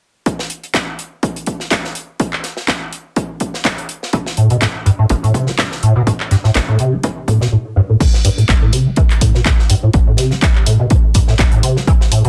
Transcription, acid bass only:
4.13 E3
4.37 A2
4.51 B2
4.62 A2
4.86 G2
4.99 A2
5.10 A1
5.23 A2
5.34 C3
5.47 A3
5.59 E3
5.83 A2
5.96 B2
6.07 A2
6.31 G2
6.44 A2
6.55 A1
6.68 A2
6.80 C3
6.93 A3
7.04 E3
7.28 A2
7.41 B2
7.52 A2
7.76 G2
7.89 A2
8.00 A2
8.25 G2
8.38 A2
8.49 A1
8.62 A2
8.73 C3
8.86 A3
8.97 E3
9.21 A2
9.34 B2
9.46 A2
9.70 G2
9.83 A2
9.94 A1
10.07 A2
10.18 C3
10.31 A3
10.42 E3
10.66 A2
10.80 B2
10.91 A2
11.15 G2
11.28 A2
11.39 A1
11.52 A2
11.63 C3
11.76 A3
11.87 E3
12.12 A2
12.25 B2

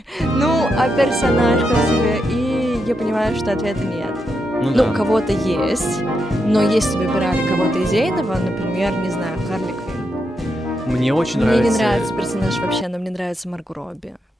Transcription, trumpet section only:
0.20 D#5
0.60 G#5
0.72 G5
1.10 G5
1.23 F5
1.61 D#5
1.73 G4 D5
1.85 D#5
2.11 G#4 D5
2.22 G4
2.62 D5
2.75 C5
3.12 A#4
3.26 A#4
3.63 C5
3.75 A#4
4.15 G4
4.27 A#4
4.66 C5
4.78 A#4
5.18 G#4
5.29 G4
5.80 G#4
6.18 A#4
6.32 G#4
6.68 D#5
6.81 D5
7.20 C5
7.32 C5
7.71 D5
7.81 C5
8.33 A#4
9.87 G4
10.25 G#4
10.38 G4
10.77 D5
10.89 C5
11.28 A#4
11.40 A#4
11.79 C5
11.91 A#4
12.30 G4
12.42 A#4

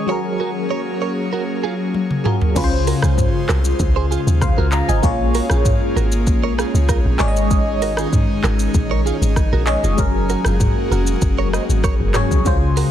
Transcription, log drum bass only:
2.56 C#2
3.03 C#2
3.49 C2
3.80 C#2
4.27 D#2
4.57 C#2
4.89 G#1
5.04 A#1
5.50 A#1
5.96 G#1
6.27 A#1
6.74 C#2
7.05 A#1
7.20 G#1
8.44 G#1
8.74 A#1
9.22 G#1
9.53 A#1
9.84 F1
9.98 F#1
10.45 F#1
10.91 F1
11.22 F#1
11.69 G#1
12.00 F#1
12.31 C2
12.46 C#2

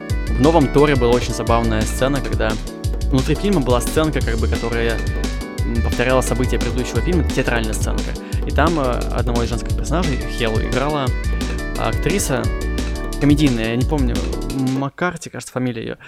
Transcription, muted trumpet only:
Already playing: C#5
0.10 B4
0.27 D5
0.62 F#5
0.79 E5
1.48 C#5
1.65 D5
4.55 E5
4.73 D5
5.07 D5
5.24 C#5
5.58 B4
5.76 D5
6.10 D5
6.27 B4
6.96 B4
7.13 A4
10.04 E5
10.21 D5
10.73 C#5
11.07 B4
11.24 D5
11.58 D5
11.76 B4
12.44 C#5
12.61 D5

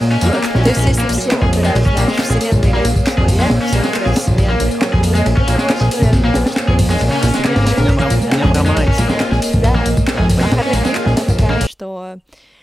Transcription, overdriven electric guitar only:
0.12 C#4
0.22 A#3
0.33 A#3
0.44 A#3
0.55 C#4
0.66 A#3
0.77 C#4
0.98 A#3
1.43 G#4
1.65 G#3
1.86 C#4
1.97 A#3
2.09 G#3
2.19 F4
2.31 G#4
2.74 A#3
3.18 G#4
3.40 G#3
3.62 C#4
3.73 A#3
3.84 G#3
3.94 F4
4.05 G#4
4.49 A#3
4.93 G#4
5.15 G#3
5.37 C#4
5.48 A#3
5.59 G#3
5.69 F4
5.81 G#4
6.24 A#3
6.68 G#4
6.90 G#3
7.12 C#4
7.23 C#4
7.34 G#3
7.45 A#3
7.56 A#3
7.66 A#3
7.78 A#4
8.00 A#3
8.44 G#4
8.66 G#3
8.88 C#4
8.98 A#3
9.09 G#3
9.20 F4
9.31 G#4
9.75 A#3
10.19 G#4
10.41 G#3
10.63 C#4
10.74 A#3
10.85 G#3
10.95 F4
11.06 G#4
11.50 A#3

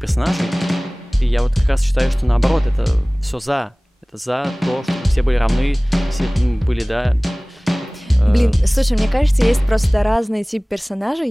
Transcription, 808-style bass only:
Already playing: A1
1.13 E1
1.57 F1
2.27 G1
5.05 E1
8.10 B1
8.53 E1
9.22 F#1

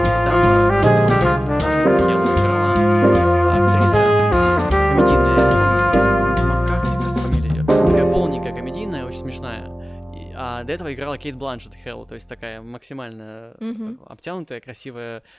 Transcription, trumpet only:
Already playing: F4
0.32 F4
0.70 G4
0.84 G#4
1.10 G4
1.25 F4
1.50 D4
1.63 D#4
1.87 F4
2.00 F4
3.94 G#4
4.32 F4
4.58 D4
4.72 G4
4.99 F4

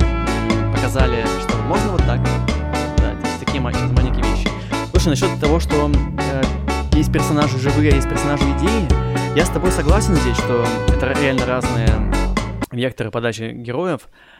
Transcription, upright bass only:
0.01 A1
0.51 G#1
1.00 F#1
1.50 A1
1.76 A1
1.99 B1
2.49 D2
2.98 E2
3.48 D2
3.75 E1
3.97 F#1
4.47 A1
4.96 B1
5.45 C#2
5.71 C#2
5.94 D2
6.44 C#2
6.93 B1
7.42 A1
7.68 G#1
7.91 A1
8.41 C#2
8.90 B1
9.40 A1
9.66 A1
9.89 B1
10.39 A1
10.88 E2
11.38 D2
11.65 E1
11.88 F#1
12.38 A1

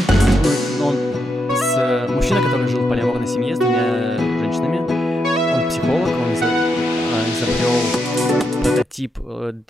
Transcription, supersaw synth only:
0.09 A3 C#4 F#4 G#4 F#5
7.94 D4 F#4 B4
8.29 D4 F#4 A4
8.64 D4 F#4 B4

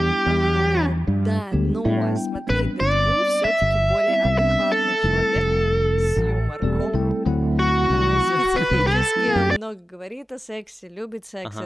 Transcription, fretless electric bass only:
0.26 E2
1.07 G2
1.53 D2
1.85 A2
2.35 muted fretless electric bass stroke
2.49 A1
2.80 G1
3.44 muted fretless electric bass stroke
3.61 G1
4.24 C2
5.03 F1
5.35 F1
6.16 A1
6.62 E1
6.93 C2
7.26 D2
7.89 C2
8.54 muted fretless electric bass stroke
8.71 C2
9.35 F#2

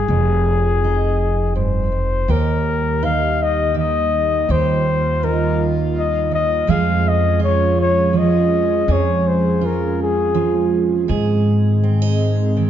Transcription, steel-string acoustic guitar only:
Already playing: D#4
0.10 F2
0.84 D#4
1.55 G2
1.92 F2
2.28 D#2 G4
3.03 D#4
3.74 D#3
4.49 D#2 G4
5.23 D#4
6.31 D#2
6.67 F2 F3 G#3 F4 G#4
7.39 F4
8.13 F3
8.88 F2 G#4
9.61 F4
10.35 F3
11.08 G#2 G#4
11.83 C4
12.02 D#4
12.57 D#3

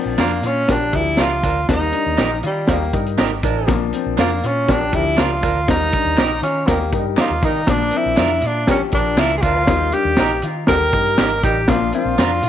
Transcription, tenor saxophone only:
0.21 A#3
0.47 C#4
0.71 D4
0.96 E4
1.21 F4
1.70 D#4
2.46 G3
2.69 A#3
4.20 A#3
4.46 C#4
4.71 D4
4.96 E4
5.20 F4
5.70 D#4
6.43 C#4
6.67 A#3
7.21 F4
7.45 D#4
7.71 D4
7.98 E4
8.47 D4
8.71 C#4
8.95 D4
9.20 E4
9.38 G#4
9.42 F4
9.93 G4
10.69 A#4
11.44 G4
11.69 F4
11.95 F4

